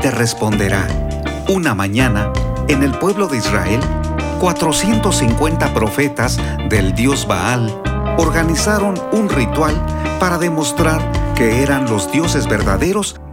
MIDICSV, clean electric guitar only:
0, 0, Header, 1, 2, 480
1, 0, Start_track
1, 0, Tempo, 732601
1, 1065, Time_signature, 4, 2, 24, 8
1, 8423, End_track
2, 0, Start_track
2, 0, Title_t, "Clean electric guitar"
2, 0, Program_c, 0, 27
2, 1, Note_on_c, 0, 74, 65
2, 3, Note_on_c, 0, 70, 62
2, 5, Note_on_c, 0, 65, 57
2, 9, Note_on_c, 0, 62, 56
2, 44, Note_off_c, 0, 74, 0
2, 45, Note_off_c, 0, 70, 0
2, 46, Note_off_c, 0, 65, 0
2, 48, Note_off_c, 0, 62, 0
2, 341, Note_on_c, 0, 62, 78
2, 347, Note_on_c, 0, 65, 90
2, 348, Note_on_c, 0, 70, 82
2, 350, Note_on_c, 0, 74, 86
2, 415, Note_off_c, 0, 62, 0
2, 418, Note_off_c, 0, 65, 0
2, 418, Note_off_c, 0, 70, 0
2, 420, Note_off_c, 0, 74, 0
2, 480, Note_on_c, 0, 74, 60
2, 482, Note_on_c, 0, 70, 53
2, 486, Note_on_c, 0, 65, 57
2, 489, Note_on_c, 0, 62, 50
2, 524, Note_off_c, 0, 74, 0
2, 525, Note_off_c, 0, 70, 0
2, 527, Note_off_c, 0, 65, 0
2, 528, Note_off_c, 0, 62, 0
2, 824, Note_on_c, 0, 62, 81
2, 828, Note_on_c, 0, 65, 82
2, 829, Note_on_c, 0, 70, 85
2, 832, Note_on_c, 0, 74, 88
2, 896, Note_off_c, 0, 62, 0
2, 899, Note_off_c, 0, 65, 0
2, 899, Note_off_c, 0, 70, 0
2, 901, Note_off_c, 0, 74, 0
2, 959, Note_on_c, 0, 74, 69
2, 965, Note_on_c, 0, 70, 67
2, 970, Note_on_c, 0, 62, 44
2, 970, Note_on_c, 0, 65, 51
2, 1003, Note_off_c, 0, 74, 0
2, 1006, Note_off_c, 0, 70, 0
2, 1009, Note_off_c, 0, 62, 0
2, 1009, Note_off_c, 0, 65, 0
2, 1306, Note_on_c, 0, 63, 76
2, 1309, Note_on_c, 0, 67, 88
2, 1314, Note_on_c, 0, 72, 84
2, 1317, Note_on_c, 0, 75, 77
2, 1377, Note_off_c, 0, 63, 0
2, 1379, Note_off_c, 0, 67, 0
2, 1382, Note_off_c, 0, 72, 0
2, 1383, Note_off_c, 0, 75, 0
2, 1436, Note_on_c, 0, 75, 59
2, 1440, Note_on_c, 0, 72, 47
2, 1445, Note_on_c, 0, 67, 39
2, 1446, Note_on_c, 0, 63, 42
2, 1482, Note_off_c, 0, 75, 0
2, 1484, Note_off_c, 0, 72, 0
2, 1486, Note_off_c, 0, 67, 0
2, 1487, Note_off_c, 0, 63, 0
2, 1784, Note_on_c, 0, 63, 70
2, 1787, Note_on_c, 0, 67, 87
2, 1792, Note_on_c, 0, 72, 91
2, 1793, Note_on_c, 0, 75, 84
2, 1856, Note_off_c, 0, 63, 0
2, 1858, Note_off_c, 0, 67, 0
2, 1860, Note_off_c, 0, 72, 0
2, 1861, Note_off_c, 0, 75, 0
2, 1918, Note_on_c, 0, 75, 63
2, 1922, Note_on_c, 0, 72, 65
2, 1926, Note_on_c, 0, 67, 59
2, 1929, Note_on_c, 0, 63, 47
2, 1963, Note_off_c, 0, 75, 0
2, 1965, Note_off_c, 0, 72, 0
2, 1967, Note_off_c, 0, 67, 0
2, 1968, Note_off_c, 0, 63, 0
2, 2260, Note_on_c, 0, 63, 78
2, 2262, Note_on_c, 0, 67, 81
2, 2268, Note_on_c, 0, 72, 87
2, 2269, Note_on_c, 0, 75, 78
2, 2335, Note_off_c, 0, 63, 0
2, 2336, Note_off_c, 0, 67, 0
2, 2339, Note_off_c, 0, 72, 0
2, 2339, Note_off_c, 0, 75, 0
2, 2394, Note_on_c, 0, 75, 58
2, 2399, Note_on_c, 0, 72, 64
2, 2403, Note_on_c, 0, 63, 57
2, 2403, Note_on_c, 0, 67, 49
2, 2441, Note_off_c, 0, 75, 0
2, 2443, Note_off_c, 0, 72, 0
2, 2445, Note_off_c, 0, 63, 0
2, 2445, Note_off_c, 0, 67, 0
2, 2740, Note_on_c, 0, 63, 86
2, 2743, Note_on_c, 0, 67, 79
2, 2748, Note_on_c, 0, 72, 93
2, 2750, Note_on_c, 0, 75, 79
2, 2814, Note_off_c, 0, 63, 0
2, 2816, Note_off_c, 0, 67, 0
2, 2818, Note_off_c, 0, 72, 0
2, 2820, Note_off_c, 0, 75, 0
2, 3219, Note_on_c, 0, 62, 81
2, 3225, Note_on_c, 0, 65, 92
2, 3229, Note_on_c, 0, 70, 90
2, 3230, Note_on_c, 0, 74, 100
2, 3294, Note_off_c, 0, 62, 0
2, 3297, Note_off_c, 0, 65, 0
2, 3299, Note_off_c, 0, 70, 0
2, 3300, Note_off_c, 0, 74, 0
2, 3361, Note_on_c, 0, 74, 62
2, 3364, Note_on_c, 0, 70, 66
2, 3369, Note_on_c, 0, 65, 50
2, 3370, Note_on_c, 0, 62, 43
2, 3404, Note_off_c, 0, 74, 0
2, 3406, Note_off_c, 0, 70, 0
2, 3408, Note_off_c, 0, 65, 0
2, 3409, Note_off_c, 0, 62, 0
2, 3700, Note_on_c, 0, 62, 78
2, 3706, Note_on_c, 0, 65, 89
2, 3709, Note_on_c, 0, 70, 85
2, 3713, Note_on_c, 0, 74, 92
2, 3775, Note_off_c, 0, 62, 0
2, 3778, Note_off_c, 0, 65, 0
2, 3779, Note_off_c, 0, 70, 0
2, 3781, Note_off_c, 0, 74, 0
2, 3844, Note_on_c, 0, 70, 50
2, 3844, Note_on_c, 0, 74, 62
2, 3849, Note_on_c, 0, 65, 57
2, 3853, Note_on_c, 0, 62, 54
2, 3886, Note_off_c, 0, 70, 0
2, 3886, Note_off_c, 0, 74, 0
2, 3888, Note_off_c, 0, 65, 0
2, 3890, Note_off_c, 0, 62, 0
2, 4182, Note_on_c, 0, 62, 86
2, 4188, Note_on_c, 0, 65, 90
2, 4190, Note_on_c, 0, 70, 80
2, 4192, Note_on_c, 0, 74, 88
2, 4255, Note_off_c, 0, 62, 0
2, 4258, Note_off_c, 0, 65, 0
2, 4259, Note_off_c, 0, 70, 0
2, 4260, Note_off_c, 0, 74, 0
2, 4317, Note_on_c, 0, 74, 54
2, 4320, Note_on_c, 0, 70, 50
2, 4324, Note_on_c, 0, 65, 50
2, 4327, Note_on_c, 0, 62, 42
2, 4362, Note_off_c, 0, 74, 0
2, 4363, Note_off_c, 0, 70, 0
2, 4366, Note_off_c, 0, 65, 0
2, 4367, Note_off_c, 0, 62, 0
2, 4666, Note_on_c, 0, 62, 85
2, 4668, Note_on_c, 0, 65, 83
2, 4670, Note_on_c, 0, 70, 98
2, 4676, Note_on_c, 0, 74, 98
2, 4738, Note_off_c, 0, 62, 0
2, 4739, Note_off_c, 0, 65, 0
2, 4739, Note_off_c, 0, 70, 0
2, 4743, Note_off_c, 0, 74, 0
2, 4800, Note_on_c, 0, 74, 66
2, 4804, Note_on_c, 0, 70, 54
2, 4808, Note_on_c, 0, 65, 56
2, 4809, Note_on_c, 0, 62, 51
2, 4844, Note_off_c, 0, 74, 0
2, 4846, Note_off_c, 0, 70, 0
2, 4848, Note_off_c, 0, 62, 0
2, 4848, Note_off_c, 0, 65, 0
2, 5143, Note_on_c, 0, 63, 83
2, 5146, Note_on_c, 0, 67, 81
2, 5149, Note_on_c, 0, 72, 90
2, 5154, Note_on_c, 0, 75, 79
2, 5216, Note_off_c, 0, 63, 0
2, 5218, Note_off_c, 0, 67, 0
2, 5219, Note_off_c, 0, 72, 0
2, 5222, Note_off_c, 0, 75, 0
2, 5280, Note_on_c, 0, 75, 66
2, 5281, Note_on_c, 0, 72, 56
2, 5287, Note_on_c, 0, 67, 54
2, 5289, Note_on_c, 0, 63, 50
2, 5324, Note_off_c, 0, 72, 0
2, 5324, Note_off_c, 0, 75, 0
2, 5327, Note_off_c, 0, 67, 0
2, 5328, Note_off_c, 0, 63, 0
2, 5625, Note_on_c, 0, 63, 76
2, 5628, Note_on_c, 0, 67, 75
2, 5631, Note_on_c, 0, 75, 97
2, 5632, Note_on_c, 0, 72, 84
2, 5697, Note_off_c, 0, 63, 0
2, 5699, Note_off_c, 0, 67, 0
2, 5700, Note_off_c, 0, 72, 0
2, 5700, Note_off_c, 0, 75, 0
2, 5758, Note_on_c, 0, 75, 60
2, 5761, Note_on_c, 0, 72, 57
2, 5766, Note_on_c, 0, 67, 55
2, 5768, Note_on_c, 0, 63, 48
2, 5803, Note_off_c, 0, 75, 0
2, 5804, Note_off_c, 0, 72, 0
2, 5806, Note_off_c, 0, 67, 0
2, 5807, Note_off_c, 0, 63, 0
2, 6102, Note_on_c, 0, 63, 71
2, 6107, Note_on_c, 0, 67, 85
2, 6109, Note_on_c, 0, 72, 79
2, 6112, Note_on_c, 0, 75, 82
2, 6175, Note_off_c, 0, 63, 0
2, 6178, Note_off_c, 0, 67, 0
2, 6179, Note_off_c, 0, 72, 0
2, 6180, Note_off_c, 0, 75, 0
2, 6241, Note_on_c, 0, 75, 61
2, 6245, Note_on_c, 0, 72, 59
2, 6249, Note_on_c, 0, 67, 50
2, 6251, Note_on_c, 0, 63, 53
2, 6284, Note_off_c, 0, 75, 0
2, 6286, Note_off_c, 0, 72, 0
2, 6288, Note_off_c, 0, 67, 0
2, 6289, Note_off_c, 0, 63, 0
2, 6582, Note_on_c, 0, 63, 78
2, 6586, Note_on_c, 0, 67, 89
2, 6589, Note_on_c, 0, 72, 102
2, 6594, Note_on_c, 0, 75, 96
2, 6655, Note_off_c, 0, 63, 0
2, 6657, Note_off_c, 0, 67, 0
2, 6659, Note_off_c, 0, 72, 0
2, 6661, Note_off_c, 0, 75, 0
2, 7063, Note_on_c, 0, 62, 84
2, 7067, Note_on_c, 0, 65, 78
2, 7069, Note_on_c, 0, 70, 87
2, 7072, Note_on_c, 0, 74, 90
2, 7136, Note_off_c, 0, 62, 0
2, 7138, Note_off_c, 0, 65, 0
2, 7139, Note_off_c, 0, 70, 0
2, 7140, Note_off_c, 0, 74, 0
2, 7197, Note_on_c, 0, 74, 63
2, 7201, Note_on_c, 0, 70, 51
2, 7206, Note_on_c, 0, 65, 54
2, 7207, Note_on_c, 0, 62, 49
2, 7242, Note_off_c, 0, 74, 0
2, 7244, Note_off_c, 0, 70, 0
2, 7246, Note_off_c, 0, 65, 0
2, 7247, Note_off_c, 0, 62, 0
2, 7546, Note_on_c, 0, 62, 67
2, 7548, Note_on_c, 0, 65, 71
2, 7549, Note_on_c, 0, 70, 76
2, 7554, Note_on_c, 0, 74, 89
2, 7617, Note_off_c, 0, 62, 0
2, 7618, Note_off_c, 0, 65, 0
2, 7619, Note_off_c, 0, 70, 0
2, 7621, Note_off_c, 0, 74, 0
2, 7682, Note_on_c, 0, 74, 65
2, 7687, Note_on_c, 0, 70, 62
2, 7690, Note_on_c, 0, 65, 55
2, 7692, Note_on_c, 0, 62, 52
2, 7724, Note_off_c, 0, 74, 0
2, 7727, Note_off_c, 0, 70, 0
2, 7728, Note_off_c, 0, 65, 0
2, 7729, Note_off_c, 0, 62, 0
2, 8018, Note_on_c, 0, 62, 84
2, 8024, Note_on_c, 0, 65, 80
2, 8026, Note_on_c, 0, 70, 85
2, 8026, Note_on_c, 0, 74, 85
2, 8093, Note_off_c, 0, 62, 0
2, 8096, Note_off_c, 0, 65, 0
2, 8097, Note_off_c, 0, 70, 0
2, 8097, Note_off_c, 0, 74, 0
2, 8161, Note_on_c, 0, 74, 61
2, 8167, Note_on_c, 0, 65, 48
2, 8167, Note_on_c, 0, 70, 60
2, 8169, Note_on_c, 0, 62, 43
2, 8204, Note_off_c, 0, 74, 0
2, 8207, Note_off_c, 0, 65, 0
2, 8207, Note_off_c, 0, 70, 0
2, 8208, Note_off_c, 0, 62, 0
2, 8423, End_track
0, 0, End_of_file